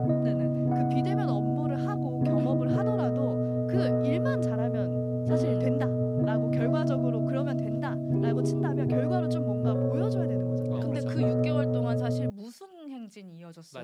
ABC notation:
X:1
M:4/4
L:1/16
Q:"Swing 16ths" 1/4=78
K:C#m
V:1 name="Tine electric piano"
[C,B,Ed]2 z [C,B,Ef]4- [C,B,Ef] z3 [C,B,DEd]3 [B,,B,Ad]2- | [B,,B,Ad]2 z [B,,B,Ad]4- [B,,B,Ad] z3 [B,,B,Ad]3 z2 | [C,B,Ed] z [C,B,Ee]4- [C,B,Ee] z3 [C,B,E=G^G]4 [B,,B,Ad]2- | [B,,B,Ad] z [B,,B,A^Bc]4- [=B,,B,A^Bc] z3 [=B,,B,Ad]4 z2 |]